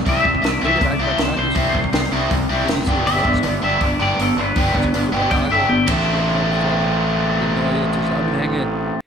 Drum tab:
RD |----------------|----------------|----------------|--------------x-|
HH |o---o---o---o---|o---o---o---o---|o---o---o---o---|o---o---o-------|
SD |----o-------o---|----oo------o---|----------------|----------------|
T1 |----------------|----------------|----------------|------------o---|
BD |o-oo----o-------|o-oo----o-----o-|--oo----o-------|o-oo----o-----o-|

RD |----------------|----------------|
HH |----------------|----------------|
SD |----------------|----------------|
T1 |----------------|----------------|
BD |----------------|----------------|